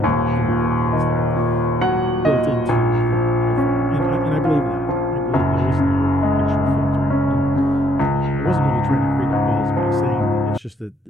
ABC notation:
X:1
M:6/8
L:1/8
Q:3/8=45
K:F#
V:1 name="Grand piano" clef=bass
[D,,,D,,] A,, D, A,, [F,f] [A,,d] | [A,,,A,,] E, C E, E E, | [F,,,F,,] C, G, C, C C, | C,, G,, C, G,, E, G,, |]